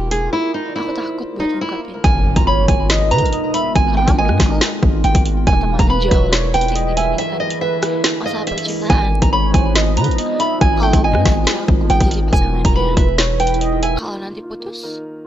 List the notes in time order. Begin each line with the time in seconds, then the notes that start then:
Already playing: E1
0.11 G#4, closed hi-hat
0.33 E4
0.54 D#4
0.76 E4
1.40 D#4
1.61 E4
2.04 G#1 G#3 B3 D#4 G#5, kick, closed hi-hat, impact
2.36 G#1 A#5, kick, closed hi-hat
2.47 C#5 B5
2.68 G#1 G#5, kick, closed hi-hat
2.90 D#5, snare
3.11 D#3 B4 A#5, closed hi-hat
3.18 G#1, closed hi-hat
3.26 closed hi-hat
3.33 D#5, closed hi-hat
3.54 E5 B5, closed hi-hat
3.75 G#1 G#5, kick, closed hi-hat
3.97 G5
4.08 G#1, kick, closed hi-hat
4.18 D#5 G#5
4.29 G#2, cross-stick
4.40 G#1, kick, snare, closed hi-hat
4.61 snare, closed hi-hat
4.83 G#1, kick
5.04 G#1 G5, closed hi-hat
5.15 G#1, kick, closed hi-hat
5.26 closed hi-hat
5.47 E1 E3 E4 G#4 B4 G#5, kick, closed hi-hat
5.79 E1 A#5, kick, closed hi-hat
5.90 B4 B5
6.11 E1 E5, kick, closed hi-hat
6.33 C#5, snare
6.54 B4 G5, closed hi-hat
6.61 closed hi-hat
6.68 closed hi-hat
6.75 D#5, closed hi-hat
6.97 E5 G#5, closed hi-hat
7.18 E5, closed hi-hat
7.40 D#5
7.50 closed hi-hat
7.61 B4 E5
7.83 cross-stick, closed hi-hat
8.04 snare, closed hi-hat
8.26 D#5
8.47 E5, closed hi-hat
8.58 closed hi-hat
8.68 open hi-hat
8.90 G#1 G#3 B3 D#4 G#5, kick, closed hi-hat
9.22 G#1 A#5, kick, closed hi-hat
9.33 C#5 B5
9.54 G#1 G#5, kick, closed hi-hat
9.76 D#5, snare
9.97 D#3 B4 A#5, closed hi-hat
10.04 G#1, closed hi-hat
10.11 closed hi-hat
10.18 D#5, closed hi-hat
10.40 E5 B5, closed hi-hat
10.61 G#1 G#5, kick, closed hi-hat
10.83 G5
10.93 G#1, kick, closed hi-hat
11.04 D#5 G#5
11.15 G#2, cross-stick
11.25 G#1, kick, snare, closed hi-hat
11.47 snare, closed hi-hat
11.68 G#1, kick
11.90 G#1 G5, closed hi-hat
12.01 G#1, kick, closed hi-hat
12.11 closed hi-hat
12.33 E1 E3 E4 G#4 B4 G#5, kick, closed hi-hat
12.65 E1 A#5, kick, closed hi-hat
12.76 B4 B5
12.97 E1 E5, kick, closed hi-hat
13.18 C#5, snare
13.40 B4 G5, closed hi-hat
13.47 closed hi-hat
13.54 closed hi-hat
13.61 D#5, closed hi-hat
13.83 E5 G#5, closed hi-hat